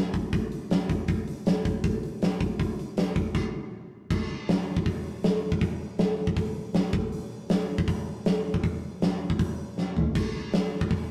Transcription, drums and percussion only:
0.14 kick medium
0.14 open hi-hat medium
0.33 kick loud
0.33 open hi-hat medium
0.52 open hi-hat medium
0.71 snare loud
0.71 open hi-hat medium
0.90 kick medium
0.90 open hi-hat medium
1.08 kick medium
1.08 open hi-hat medium
1.28 open hi-hat medium
1.46 snare loud
1.46 open hi-hat medium
1.65 kick medium
1.65 open hi-hat medium
1.84 kick loud
1.84 open hi-hat medium
2.03 open hi-hat medium
2.22 snare loud
2.22 open hi-hat medium
2.41 kick medium
2.41 open hi-hat medium
2.60 kick medium
2.60 open hi-hat medium
2.79 open hi-hat medium
2.97 snare loud
2.97 open hi-hat medium
3.16 kick medium
3.16 open hi-hat medium
3.34 kick loud
3.34 crash medium
4.11 kick medium
4.11 crash loud
4.49 snare loud
4.49 open hi-hat medium
4.77 kick medium
4.86 kick loud
4.86 open hi-hat medium
5.24 snare loud
5.24 open hi-hat medium
5.52 kick medium
5.61 kick medium
5.61 open hi-hat medium
5.99 snare loud
5.99 open hi-hat medium
6.27 kick loud
6.37 kick loud
6.37 open hi-hat medium
6.74 snare loud
6.74 open hi-hat medium
6.93 kick loud
7.12 open hi-hat medium
7.49 snare loud
7.49 open hi-hat medium
7.78 kick medium
7.88 kick loud
7.88 open hi-hat medium
8.26 snare loud
8.26 open hi-hat medium
8.54 kick medium
8.64 kick medium
8.64 open hi-hat medium
9.02 snare loud
9.02 open hi-hat medium
9.30 kick medium
9.39 kick loud
9.39 open hi-hat medium
9.78 snare medium
9.97 floor tom medium
10.15 kick loud
10.15 open hi-hat medium
10.15 crash loud
10.53 snare loud
10.53 open hi-hat medium
10.81 kick loud
10.91 kick loud
10.91 open hi-hat medium

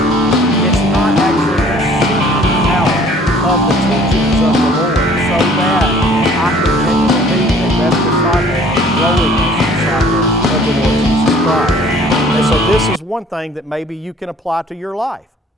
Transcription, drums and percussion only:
0.10 open hi-hat soft
0.31 snare loud
0.31 open hi-hat medium
0.53 open hi-hat medium
0.73 kick loud
0.73 open hi-hat medium
0.94 kick medium
0.94 open hi-hat medium
1.16 snare loud
1.16 open hi-hat medium
1.37 open hi-hat soft
1.58 kick loud
1.58 open hi-hat medium
1.79 open hi-hat medium
2.00 snare loud
2.00 open hi-hat medium
2.22 open hi-hat medium
2.43 kick loud
2.43 open hi-hat medium
2.64 kick medium
2.64 open hi-hat medium
2.85 snare loud
2.85 open hi-hat medium
3.06 open hi-hat medium
3.27 kick medium
3.27 open hi-hat medium
3.49 open hi-hat medium
3.69 snare loud
3.69 open hi-hat medium
3.91 open hi-hat medium
4.12 kick loud
4.12 open hi-hat medium
4.32 kick medium
4.32 open hi-hat soft
4.53 snare loud
4.53 open hi-hat medium
4.75 open hi-hat medium
4.96 kick loud
4.96 open hi-hat medium
5.17 open hi-hat medium
5.39 snare loud
5.39 open hi-hat medium
5.60 open hi-hat medium
5.81 kick loud
5.81 open hi-hat medium
6.02 kick medium
6.02 open hi-hat medium
6.24 snare loud
6.24 open hi-hat medium
6.46 open hi-hat medium
6.66 kick loud
6.66 open hi-hat medium
6.86 open hi-hat medium
7.08 snare loud
7.08 open hi-hat medium
7.28 open hi-hat medium
7.49 kick loud
7.49 open hi-hat medium
7.69 kick medium
7.69 open hi-hat soft
7.91 snare loud
7.91 open hi-hat medium
8.12 open hi-hat soft
8.33 kick loud
8.33 open hi-hat medium
8.55 open hi-hat soft
8.75 snare loud
8.75 open hi-hat medium
8.95 open hi-hat medium
9.17 kick loud
9.17 open hi-hat medium
9.38 kick medium
9.38 open hi-hat medium
9.59 snare loud
9.59 open hi-hat medium
9.80 open hi-hat medium
10.00 kick loud
10.00 open hi-hat medium
10.22 open hi-hat medium
10.43 snare loud
10.43 open hi-hat medium
10.64 open hi-hat medium
10.85 kick loud
10.85 open hi-hat medium
11.06 kick medium
11.06 open hi-hat medium
11.26 snare loud
11.26 open hi-hat medium
11.48 open hi-hat medium
11.69 kick loud
11.69 open hi-hat medium
11.90 open hi-hat soft
12.10 snare loud
12.10 open hi-hat medium
12.32 open hi-hat medium
12.52 kick loud
12.52 open hi-hat medium
12.73 kick medium
12.73 open hi-hat medium

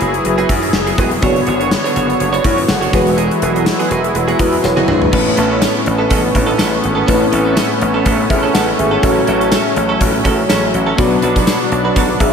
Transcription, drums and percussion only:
0.01 closed hi-hat medium
0.14 closed hi-hat soft
0.25 closed hi-hat medium
0.38 closed hi-hat soft
0.49 kick medium
0.49 closed hi-hat medium
0.62 closed hi-hat soft
0.73 snare loud
0.87 closed hi-hat soft
0.98 kick medium
0.98 closed hi-hat medium
1.11 closed hi-hat medium
1.22 kick loud
1.22 closed hi-hat medium
1.36 closed hi-hat medium
1.47 closed hi-hat medium
1.61 closed hi-hat medium
1.71 snare loud
1.71 tambourine medium
1.85 closed hi-hat medium
1.96 closed hi-hat medium
2.10 closed hi-hat soft
2.20 closed hi-hat medium
2.34 closed hi-hat soft
2.44 kick medium
2.44 closed hi-hat medium
2.58 closed hi-hat soft
2.68 snare loud
2.68 tambourine medium
2.82 closed hi-hat soft
2.93 kick loud
2.93 closed hi-hat medium
3.07 closed hi-hat medium
3.18 closed hi-hat medium
3.31 closed hi-hat soft
3.42 closed hi-hat medium
3.56 closed hi-hat medium
3.66 snare loud
3.66 tambourine medium
3.80 closed hi-hat medium
3.91 closed hi-hat medium
4.04 closed hi-hat soft
4.15 closed hi-hat medium
4.28 closed hi-hat soft
4.39 kick medium
4.39 closed hi-hat medium
4.52 closed hi-hat soft
4.63 snare medium
4.63 tambourine medium
4.77 high tom medium
4.88 mid tom medium
5.02 floor tom medium
5.13 kick loud
5.13 crash loud
5.37 closed hi-hat medium
5.62 snare loud
5.62 closed hi-hat medium
5.62 tambourine medium
5.86 closed hi-hat medium
6.10 kick medium
6.10 closed hi-hat medium
6.35 kick medium
6.35 closed hi-hat medium
6.59 snare loud
6.59 closed hi-hat medium
6.59 tambourine medium
6.84 closed hi-hat medium
7.08 kick loud
7.08 closed hi-hat medium
7.33 closed hi-hat medium
7.57 snare loud
7.57 closed hi-hat medium
7.57 tambourine medium
7.81 closed hi-hat medium
8.06 kick medium
8.06 closed hi-hat medium
8.30 kick medium
8.30 closed hi-hat medium
8.55 snare loud
8.55 closed hi-hat medium
8.55 tambourine medium
8.79 closed hi-hat medium
9.03 kick loud
9.03 closed hi-hat medium
9.27 closed hi-hat medium
9.41 closed hi-hat medium
9.52 snare loud
9.52 closed hi-hat medium
9.52 tambourine medium
9.76 closed hi-hat medium
10.01 kick medium
10.01 closed hi-hat medium
10.25 kick medium
10.25 closed hi-hat medium
10.49 snare loud
10.49 closed hi-hat medium
10.49 tambourine medium
10.74 closed hi-hat medium
10.98 kick loud
10.98 closed hi-hat medium
11.22 closed hi-hat medium
11.36 kick medium
11.36 closed hi-hat medium
11.47 snare loud
11.47 closed hi-hat medium
11.47 tambourine medium
11.72 closed hi-hat medium
11.96 kick medium
11.96 closed hi-hat medium
12.20 kick medium
12.20 closed hi-hat medium

